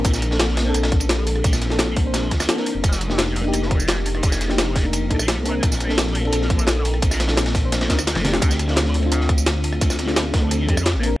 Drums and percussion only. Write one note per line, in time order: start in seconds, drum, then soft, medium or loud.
0.05 kick loud
0.05 closed hi-hat medium
0.05 ride medium
0.05 tambourine soft
0.13 snare medium
0.13 tambourine medium
0.22 closed hi-hat medium
0.22 ride medium
0.22 tambourine soft
0.31 snare medium
0.40 snare loud
0.40 closed hi-hat loud
0.40 ride medium
0.40 tambourine soft
0.49 snare soft
0.57 snare loud
0.57 open hi-hat medium
0.57 ride medium
0.74 closed hi-hat medium
0.74 ride medium
0.74 tambourine soft
0.83 snare loud
0.83 ride medium
0.92 kick loud
0.92 closed hi-hat medium
1.00 ride medium
1.00 tambourine medium
1.09 snare loud
1.09 closed hi-hat medium
1.09 ride medium
1.09 tambourine soft
1.27 open hi-hat medium
1.27 ride medium
1.27 tambourine soft
1.36 cross-stick soft
1.44 kick loud
1.44 closed hi-hat medium
1.44 ride medium
1.44 tambourine medium
1.53 cross-stick soft
1.53 snare medium
1.53 tambourine medium
1.61 snare soft
1.61 closed hi-hat medium
1.61 ride medium
1.61 tambourine soft
1.70 snare soft
1.79 snare loud
1.79 closed hi-hat medium
1.79 ride medium
1.79 tambourine soft
1.96 kick loud
1.96 open hi-hat medium
1.96 ride medium
2.14 snare loud
2.14 closed hi-hat medium
2.14 ride medium
2.14 tambourine soft
2.31 kick medium
2.31 snare soft
2.31 closed hi-hat medium
2.31 ride medium
2.40 cross-stick medium
2.40 snare loud
2.40 ride medium
2.40 tambourine medium
2.49 snare loud
2.49 closed hi-hat medium
2.49 tambourine soft
2.58 snare soft
2.58 ride medium
2.66 open hi-hat medium
2.66 ride medium
2.66 tambourine soft
2.84 kick loud
2.84 closed hi-hat medium
2.84 ride medium
2.84 tambourine medium
2.92 snare medium
2.92 tambourine medium
3.01 closed hi-hat medium
3.01 ride medium
3.01 tambourine soft
3.10 snare medium
3.18 snare loud
3.18 closed hi-hat medium
3.18 ride loud
3.18 tambourine medium
3.26 snare soft
3.36 open hi-hat medium
3.36 ride medium
3.44 ride soft
3.54 closed hi-hat medium
3.54 ride medium
3.54 tambourine soft
3.62 snare soft
3.71 kick loud
3.71 closed hi-hat medium
3.71 ride medium
3.80 tambourine medium
3.88 snare loud
3.88 closed hi-hat medium
3.88 ride medium
3.88 tambourine medium
4.05 open hi-hat medium
4.05 ride medium
4.05 tambourine soft
4.15 cross-stick soft
4.23 kick loud
4.23 closed hi-hat medium
4.23 ride medium
4.23 tambourine medium
4.32 cross-stick soft
4.32 snare medium
4.32 tambourine medium
4.41 snare soft
4.41 closed hi-hat medium
4.41 ride medium
4.41 tambourine soft
4.50 snare soft
4.58 snare loud
4.58 closed hi-hat medium
4.58 ride medium
4.58 tambourine medium
4.76 kick loud
4.76 snare medium
4.76 open hi-hat medium
4.76 ride medium
4.93 closed hi-hat medium
4.93 ride medium
4.93 tambourine medium
5.10 kick medium
5.10 closed hi-hat medium
5.10 ride medium
5.19 cross-stick medium
5.19 tambourine medium
5.28 snare loud
5.28 closed hi-hat medium
5.28 ride medium
5.28 tambourine soft
5.45 open hi-hat medium
5.45 ride medium
5.45 tambourine soft
5.63 kick loud
5.63 closed hi-hat loud
5.63 ride medium
5.63 tambourine medium
5.72 snare medium
5.72 tambourine medium
5.80 closed hi-hat medium
5.80 ride medium
5.80 tambourine soft
5.89 snare medium
5.98 snare loud
5.98 closed hi-hat loud
5.98 ride loud
5.98 tambourine medium
6.07 snare soft
6.15 open hi-hat medium
6.15 ride medium
6.25 ride soft
6.32 closed hi-hat medium
6.32 ride loud
6.32 tambourine medium
6.42 snare soft
6.50 kick loud
6.50 closed hi-hat medium
6.50 ride medium
6.59 tambourine medium
6.67 snare loud
6.67 closed hi-hat medium
6.67 ride medium
6.67 tambourine medium
6.85 open hi-hat medium
6.85 ride medium
6.85 tambourine soft
6.94 cross-stick soft
7.02 kick loud
7.02 closed hi-hat loud
7.02 ride medium
7.02 tambourine medium
7.11 cross-stick soft
7.11 snare medium
7.11 tambourine medium
7.20 snare loud
7.20 closed hi-hat medium
7.20 ride medium
7.20 tambourine soft
7.28 snare loud
7.28 snare soft
7.28 ride medium
7.37 snare loud
7.37 closed hi-hat loud
7.37 ride medium
7.37 tambourine medium
7.46 snare loud
7.46 closed hi-hat soft
7.46 ride medium
7.54 kick loud
7.54 snare soft
7.54 open hi-hat medium
7.54 ride medium
7.54 tambourine soft
7.72 snare loud
7.72 closed hi-hat loud
7.72 ride medium
7.72 tambourine medium
7.81 snare loud
7.81 closed hi-hat soft
7.81 ride medium
7.90 kick medium
7.90 snare loud
7.90 closed hi-hat medium
7.90 ride medium
7.90 tambourine soft
7.99 cross-stick medium
7.99 tambourine medium
8.07 snare loud
8.07 snare medium
8.07 closed hi-hat loud
8.07 ride medium
8.07 tambourine medium
8.15 snare loud
8.15 high tom medium
8.15 ride medium
8.25 snare loud
8.25 open hi-hat medium
8.25 mid tom medium
8.25 ride medium
8.25 tambourine soft
8.33 snare medium
8.42 kick loud
8.42 closed hi-hat loud
8.42 ride medium
8.42 tambourine medium
8.51 snare soft
8.51 tambourine medium
8.59 closed hi-hat medium
8.59 ride medium
8.59 tambourine soft
8.68 snare medium
8.76 snare loud
8.76 closed hi-hat loud
8.76 ride loud
8.76 tambourine soft
8.85 snare soft
8.94 open hi-hat medium
8.94 ride medium
9.03 ride soft
9.12 closed hi-hat loud
9.12 ride medium
9.12 tambourine soft
9.21 snare soft
9.29 kick loud
9.29 closed hi-hat medium
9.29 ride medium
9.38 tambourine medium
9.46 snare loud
9.46 closed hi-hat loud
9.46 ride loud
9.46 tambourine soft
9.64 open hi-hat medium
9.64 ride medium
9.64 tambourine soft
9.73 cross-stick soft
9.81 kick loud
9.81 closed hi-hat medium
9.81 ride loud
9.81 tambourine soft
9.90 cross-stick soft
9.90 snare medium
9.90 tambourine medium
9.99 snare soft
9.99 closed hi-hat medium
9.99 ride medium
9.99 tambourine soft
10.07 snare soft
10.16 snare loud
10.16 closed hi-hat loud
10.16 ride medium
10.16 tambourine medium
10.33 kick loud
10.33 snare medium
10.33 open hi-hat medium
10.33 ride medium
10.51 closed hi-hat loud
10.51 ride medium
10.51 tambourine soft
10.69 kick medium
10.69 closed hi-hat medium
10.69 ride medium
10.77 cross-stick medium
10.77 tambourine medium
10.86 snare loud
10.86 closed hi-hat medium
10.86 ride medium
10.86 tambourine soft
11.03 open hi-hat medium
11.03 ride medium
11.03 tambourine soft